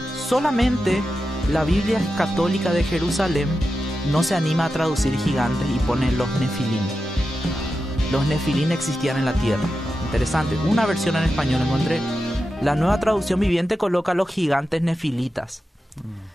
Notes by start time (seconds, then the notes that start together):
Already playing: C3 G3 C4 D#4 C5 D#5
0.07 closed hi-hat
0.34 closed hi-hat
0.62 G#2 G#3, kick, closed hi-hat
0.89 C2 C3, snare, closed hi-hat
1.16 closed hi-hat
1.43 D2 D3, kick, closed hi-hat
1.71 G2 G3, kick, closed hi-hat
1.99 snare, closed hi-hat
2.26 closed hi-hat
2.53 closed hi-hat
2.80 C2 C3, kick, closed hi-hat
3.08 snare, closed hi-hat
3.23 snare
3.35 C2 C3, closed hi-hat
3.61 C2 C3, kick, closed hi-hat
3.89 closed hi-hat
4.16 C3 C4, snare, closed hi-hat
4.44 closed hi-hat
4.71 closed hi-hat
4.98 G#2 G#3, kick, closed hi-hat
5.25 C2 C3, snare, closed hi-hat
5.41 snare
5.54 closed hi-hat
5.80 D2 D3, kick, closed hi-hat
6.08 G2 G3, kick, closed hi-hat
6.35 snare, closed hi-hat
6.63 closed hi-hat
6.89 closed hi-hat
7.16 C2 C3, kick, closed hi-hat
7.44 snare, closed hi-hat
7.71 C2 C3, closed hi-hat
7.98 C2 C3, kick, closed hi-hat
8.25 closed hi-hat
8.53 C3 C4, snare, closed hi-hat
8.80 closed hi-hat
9.07 closed hi-hat
9.35 G#2 G#3, kick, closed hi-hat
9.62 C2 C3, snare, closed hi-hat
9.77 snare
9.90 closed hi-hat
10.16 D#2 D#3, kick, closed hi-hat
10.44 closed hi-hat
10.71 G2 G3, snare, closed hi-hat
10.99 closed hi-hat
11.26 D#2 D#3, kick, closed hi-hat
11.53 G4, closed hi-hat
11.80 A#2 A#3, snare, closed hi-hat
12.08 D#4, closed hi-hat
12.35 C2 D#4, kick, closed hi-hat
12.41 F4
12.51 D#4
12.57 G4
12.61 C2 F4, closed hi-hat
12.77 closed hi-hat
12.89 C2, kick, snare, closed hi-hat
13.16 C2 D#4, closed hi-hat
13.42 C2 D#4, kick, closed hi-hat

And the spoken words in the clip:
Solamente la Biblia católica de Jerusalén no se anima a traducir gigantes y pone los nefilim. Ah. Los nefilim existían en la tierra. Interesante. Una versión en español encontré. La nueva traducción viviente coloca los gigantes nefilitas.